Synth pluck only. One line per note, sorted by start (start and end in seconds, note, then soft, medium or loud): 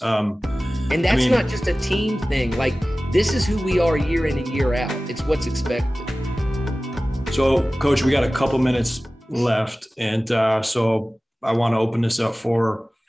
0.44 0.86 B3 medium
0.44 0.86 D4 medium
0.44 0.86 E4 medium
0.44 0.86 G4 loud
0.90 1.09 B3 medium
0.90 1.09 D4 medium
0.90 1.09 E4 medium
0.90 1.10 G4 medium
1.33 1.54 B3 medium
1.33 1.54 D4 medium
1.33 1.54 E4 medium
1.33 1.55 G4 medium
1.92 2.14 B3 medium
1.92 2.14 D4 medium
1.92 2.14 E4 medium
1.92 2.14 G4 medium
2.52 2.73 A3 medium
2.52 2.73 C4 medium
2.52 2.73 E4 medium
2.52 2.73 G4 medium
3.27 3.47 A3 medium
3.27 3.47 C4 medium
3.27 3.47 E4 medium
3.27 3.47 G4 medium
3.70 3.92 A3 medium
3.70 3.92 C4 medium
3.70 3.92 E4 medium
3.70 3.92 G4 medium
4.00 4.28 B3 loud
4.00 4.28 D4 medium
4.00 4.28 E4 medium
4.00 4.28 G4 loud
4.30 4.51 B3 medium
4.30 4.51 D4 medium
4.30 4.51 E4 medium
4.30 4.52 G4 medium
4.89 5.11 B3 medium
4.89 5.11 D4 medium
4.89 5.11 E4 medium
4.89 5.11 G4 medium
5.19 5.61 B3 medium
5.19 5.61 D4 medium
5.19 5.61 E4 medium
5.19 5.61 G4 loud
5.65 5.84 B3 medium
5.65 5.84 D4 medium
5.65 5.85 E4 medium
5.65 5.85 G4 medium
6.08 6.29 B3 medium
6.08 6.29 D4 medium
6.08 6.30 E4 medium
6.08 6.30 G4 medium
6.67 6.89 B3 medium
6.67 6.89 D4 medium
6.67 6.89 E4 medium
6.67 6.89 G4 medium
7.26 7.48 A3 medium
7.26 7.48 C4 medium
7.26 7.48 E4 medium
7.26 7.48 G4 medium
8.02 8.22 A3 medium
8.02 8.22 C4 medium
8.02 8.22 E4 medium
8.02 8.22 G4 medium
8.46 8.67 A3 medium
8.46 8.67 C4 medium
8.46 8.67 E4 medium
8.46 8.67 G4 medium
8.75 9.03 B3 loud
8.75 9.03 D4 medium
8.75 9.03 E4 medium
8.75 9.03 G4 loud
9.05 9.26 B3 medium
9.05 9.27 D4 medium
9.05 9.27 E4 medium
9.05 9.27 G4 medium
9.64 9.86 B3 medium
9.64 9.86 D4 medium
9.64 9.86 E4 medium
9.64 9.86 G4 medium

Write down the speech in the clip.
Um, and that's I mean, not just a team thing. Like this is who we are year in and year out. It's what's expected. So, Coach, we got a couple minutes left, and uh, so I want to open this up for